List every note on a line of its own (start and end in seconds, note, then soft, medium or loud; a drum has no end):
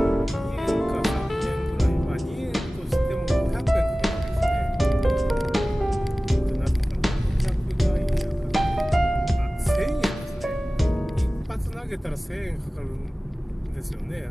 0.00 0.24 E1 medium
0.00 0.20 G3 medium
0.00 0.21 A#3 medium
0.00 0.21 C#4 medium
0.00 0.21 E4 medium
0.00 0.21 A4 medium
0.28 0.62 A1 loud
0.28 closed hi-hat loud
0.33 0.55 C#4 medium
0.57 0.82 E4 medium
0.67 1.14 G3 medium
0.67 1.14 A#3 medium
0.67 1.14 C#4 medium
0.67 1.14 E4 medium
0.67 1.14 A4 medium
0.67 shaker medium
0.81 1.07 F4 medium
1.04 1.37 C2 medium
1.04 1.29 G4 medium
1.04 snare loud
1.04 closed hi-hat medium
1.29 1.76 A4 medium
1.41 1.74 C#2 medium
1.41 closed hi-hat soft
1.41 shaker soft
1.79 2.31 D2 loud
1.79 4.76 E3 medium
1.79 3.27 F3 medium
1.79 3.28 G3 soft
1.79 3.28 C4 soft
1.79 kick loud
1.79 closed hi-hat medium
2.18 shaker soft
2.54 snare loud
2.54 closed hi-hat medium
2.92 3.24 C2 medium
2.92 3.31 C5 medium
2.92 kick medium
2.92 shaker soft
3.28 3.62 A1 medium
3.28 3.63 F3 soft
3.28 3.63 G3 soft
3.28 3.63 C4 soft
3.28 3.64 E4 soft
3.28 3.39 D5 medium
3.28 kick medium
3.28 closed hi-hat loud
3.67 4.35 E5 loud
3.67 kick medium
3.67 shaker medium
4.04 snare loud
4.04 closed hi-hat medium
4.36 4.42 E5 medium
4.42 4.77 F5 medium
4.42 shaker soft
4.79 5.31 A#1 loud
4.79 5.88 G3 medium
4.79 5.88 G#3 soft
4.79 5.88 C4 soft
4.79 5.89 D4 medium
4.79 5.03 D5 medium
4.79 kick loud
4.79 closed hi-hat medium
5.05 5.28 C5 medium
5.18 shaker soft
5.30 5.53 A#4 medium
5.54 5.81 G#4 medium
5.54 snare loud
5.54 closed hi-hat medium
5.80 6.51 G4 medium
5.92 6.32 G#1 medium
5.92 shaker soft
6.28 6.62 F2 medium
6.28 6.64 G3 soft
6.28 6.64 G#3 soft
6.28 6.64 C4 soft
6.28 6.64 D4 soft
6.28 kick medium
6.28 closed hi-hat loud
6.66 kick medium
6.66 shaker medium
7.04 snare loud
7.04 closed hi-hat medium
7.41 shaker soft
7.79 8.31 D#2 medium
7.79 10.76 F3 medium
7.79 10.76 G3 soft
7.79 10.76 D4 medium
7.79 kick loud
7.79 closed hi-hat medium
8.19 shaker soft
8.54 8.79 G5 loud
8.54 snare loud
8.54 closed hi-hat medium
8.77 8.93 D#5 medium
8.92 9.31 D2 medium
8.92 9.70 F5 loud
8.92 kick medium
8.92 shaker medium
9.28 9.61 A#1 medium
9.28 kick medium
9.28 closed hi-hat loud
9.66 10.39 D5 medium
9.66 kick medium
9.66 shaker medium
10.03 snare loud
10.03 closed hi-hat medium
10.41 11.42 C#5 medium
10.41 shaker soft
10.79 11.31 F#1 medium
10.79 11.42 E3 soft
10.79 11.42 G#3 soft
10.79 11.42 A#3 soft
10.79 11.42 D#4 medium
10.79 kick loud
10.79 closed hi-hat medium
11.17 kick medium
11.17 shaker soft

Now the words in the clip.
2円か3円ぐらい、まあ、2円としても500円かかるわけですね。ってなるのかな。500ダイヤかける2号の、あ、1000円ですね。一発投げたら1000円かかるんですよね。